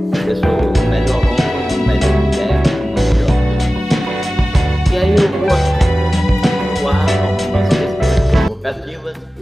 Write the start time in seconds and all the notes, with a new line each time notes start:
Already playing: F#3 D4 E4 G#4
0.12 B4 D5, muted clean electric guitar stroke, snare
0.27 G#4 B4, muted clean electric guitar stroke
0.43 B3 E4 F#4 G#4 B4 E5 G5, mid tom
0.59 D4 F#4, muted clean electric guitar stroke, floor tom
0.75 A1 G3 C#4 E4 F#4 B4 E5, kick, closed hi-hat
1.07 closed hi-hat
1.23 muted clean electric guitar stroke, muted fingered electric bass stroke, kick
1.38 A4 F#5, muted clean electric guitar stroke, snare, closed hi-hat
1.55 G3 C#4 F#4 B4
1.69 G3 B3 C#4 F#4, muted fingered electric bass stroke, muted clean electric guitar stroke, closed hi-hat
1.86 B1, muted clean electric guitar stroke
2.01 C#2 G3 C#4 F#4 G4 C#5 E5, closed hi-hat
2.32 muted clean electric guitar stroke, closed hi-hat
2.49 C#2 G3 C#4 F#4 C#5
2.65 E4 C#5, snare, closed hi-hat
2.81 muted clean electric guitar stroke
2.96 A1 G3 C#4 D4 F#4 B4, open hi-hat
3.12 muted clean electric guitar stroke, kick, snare
3.28 B1 F#3 A3 D4 F#4 B4 F#5, kick, closed hi-hat
3.60 closed hi-hat
3.76 muted clean electric guitar stroke
3.90 muted clean electric guitar stroke, snare, closed hi-hat
4.07 A3 D4 F#4 B4
4.23 muted clean electric guitar stroke, closed hi-hat
4.38 muted clean electric guitar stroke, kick
4.53 D2 A3 D4 F#4 B4, kick, closed hi-hat
4.86 muted clean electric guitar stroke, kick, closed hi-hat
5.02 E2 A3 D4 F#4 D5
5.17 muted clean electric guitar stroke, snare, closed hi-hat
5.32 A3 C4 D4 F#4 C5 D5
5.41 D4 D5
5.47 D2 E4 B4 E5 G5, muted clean electric guitar stroke, open hi-hat
5.56 F#4 F#5
5.63 G4 G5, muted clean electric guitar stroke, closed hi-hat
5.71 A4 A5
5.79 E2 G3 D4 F#4 B4 B5, kick, closed hi-hat
6.12 F#3 G3 D4, closed hi-hat
6.28 muted clean electric guitar stroke, kick
6.43 B4 F#5, muted clean electric guitar stroke, snare, closed hi-hat
6.59 G3 D4 F#4 B4
6.75 muted clean electric guitar stroke, muted fingered electric bass stroke, closed hi-hat
6.91 F#2, muted clean electric guitar stroke
7.07 G2 G3 D4 F#4 G4 D5 E5, closed hi-hat
7.38 muted clean electric guitar stroke, closed hi-hat
7.54 G2 G3 D4 F#4 D5
7.69 F#4 D5, muted clean electric guitar stroke, snare, closed hi-hat
7.85 muted clean electric guitar stroke
8.00 C2 G3 D4 F#4 A4 B4 E5, open hi-hat
8.17 muted clean electric guitar stroke, kick
8.32 D2 C3 F#3 A3 C4 E4 F#4 A4 C5 A5, kick, snare